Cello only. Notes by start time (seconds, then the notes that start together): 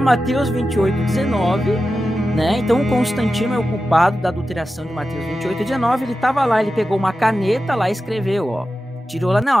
0.76 G#3
1.88 A3
2.17 G#3
2.45 G#3
4.80 E3
5.97 D#3
7.12 E3
9.39 D#3